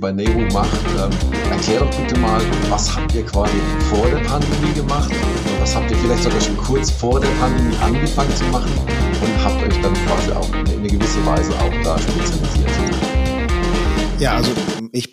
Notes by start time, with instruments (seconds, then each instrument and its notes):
0.26 detuned saw bass F1, overdriven electric guitar F3, kick, closed hi-hat
0.39 overdriven electric guitar A#3
0.50 closed hi-hat
0.62 snare
0.73 snare, closed hi-hat
0.86 overdriven electric guitar F3, snare
0.97 closed hi-hat
1.10 snare
1.20 detuned saw bass C2, kick, closed hi-hat
1.33 overdriven electric guitar A#3, snare
1.44 overdriven electric guitar F3, tine electric piano G#3 D#4 G4, kick, closed hi-hat
1.57 snare
1.68 overdriven electric guitar C4, snare, closed hi-hat
1.81 detuned saw bass C2, kick
1.92 closed hi-hat
2.04 overdriven electric guitar A#3
2.15 detuned saw bass F1, overdriven electric guitar F3, kick, closed hi-hat
2.27 closed hi-hat
2.39 overdriven electric guitar F3, closed hi-hat
2.51 overdriven electric guitar D#3, tine electric piano G#3 D#4 G4, snare
2.62 overdriven electric guitar D#4, snare, closed hi-hat
2.86 closed hi-hat
2.98 overdriven electric guitar D#3
3.09 kick, closed hi-hat
3.33 detuned saw bass F1, kick, closed hi-hat
3.46 overdriven electric guitar D#3, snare
3.57 open hi-hat
3.70 closed hi-hat
3.80 detuned saw bass C2, kick, closed hi-hat
3.93 snare
4.04 detuned saw bass F1, overdriven electric guitar F3, kick, closed hi-hat
4.17 overdriven electric guitar A#3
4.28 closed hi-hat
4.40 snare
4.52 snare, closed hi-hat
4.64 overdriven electric guitar F3, snare
4.75 closed hi-hat
4.88 snare
4.99 detuned saw bass C2, kick, closed hi-hat
5.11 overdriven electric guitar A#3, snare
5.23 overdriven electric guitar F3, tine electric piano G#3 D#4 G4, kick, closed hi-hat
5.35 snare
5.46 overdriven electric guitar C4, snare, closed hi-hat
5.58 detuned saw bass C2, kick
5.70 closed hi-hat
5.82 overdriven electric guitar A#3
5.94 detuned saw bass F1, overdriven electric guitar F3, kick, closed hi-hat
6.06 closed hi-hat
6.17 overdriven electric guitar F3, closed hi-hat
6.29 overdriven electric guitar D#3, tine electric piano G#3 D#4 G4, snare
6.41 overdriven electric guitar D#4, snare, closed hi-hat
6.65 closed hi-hat
6.77 overdriven electric guitar D#3
6.88 kick, closed hi-hat
7.11 detuned saw bass F1, kick, closed hi-hat
7.23 detuned saw bass F1, overdriven electric guitar D#3, snare
7.35 open hi-hat
7.47 tine electric piano G#3 D#4 G4, closed hi-hat
7.58 kick, closed hi-hat
7.71 snare
7.82 detuned saw bass F1, overdriven electric guitar F3, kick, closed hi-hat
7.95 overdriven electric guitar A#3
8.06 closed hi-hat
8.18 snare
8.29 snare, closed hi-hat
8.41 overdriven electric guitar F3, snare
8.52 closed hi-hat
8.66 snare
8.76 detuned saw bass C2, kick, closed hi-hat
8.89 overdriven electric guitar A#3, snare
9.00 overdriven electric guitar F3, tine electric piano G#3 D#4 G4, kick, closed hi-hat
9.12 snare
9.24 overdriven electric guitar C4, snare, closed hi-hat
9.36 detuned saw bass C2, kick
9.49 closed hi-hat
9.59 overdriven electric guitar A#3
9.71 detuned saw bass F1, overdriven electric guitar F3, kick, closed hi-hat
9.83 closed hi-hat
9.95 overdriven electric guitar F3, closed hi-hat
10.06 overdriven electric guitar D#3, tine electric piano G#3 D#4 G4, snare
10.18 overdriven electric guitar D#4, snare, closed hi-hat
10.42 closed hi-hat
10.54 overdriven electric guitar D#3
10.66 kick, closed hi-hat
10.89 detuned saw bass F1, kick, closed hi-hat
11.01 overdriven electric guitar D#3, snare
11.12 open hi-hat
11.25 closed hi-hat
11.37 detuned saw bass C2, kick, closed hi-hat
11.49 snare
11.60 detuned saw bass F1, overdriven electric guitar F3, kick, closed hi-hat
11.72 overdriven electric guitar A#3
11.84 closed hi-hat
11.96 snare
12.08 snare, closed hi-hat
12.20 overdriven electric guitar F3, snare
12.32 closed hi-hat
12.43 snare
12.55 detuned saw bass C2, kick, closed hi-hat
12.67 overdriven electric guitar A#3, snare
12.79 overdriven electric guitar F3, tine electric piano G#3 D#4 G4, kick, closed hi-hat
12.91 snare
13.02 overdriven electric guitar C4, snare, closed hi-hat
13.15 detuned saw bass C2, kick
13.26 kick, closed hi-hat
13.38 overdriven electric guitar A#3
13.49 detuned saw bass F1, overdriven electric guitar F3, kick, closed hi-hat
13.62 snare
13.73 overdriven electric guitar F3, snare, closed hi-hat
13.85 overdriven electric guitar D#3, tine electric piano G#3 D#4 G4, kick
13.97 overdriven electric guitar D#4, snare, closed hi-hat
14.33 overdriven electric guitar D#3
14.43 snare, closed hi-hat
14.56 snare, closed hi-hat
14.68 snare, closed hi-hat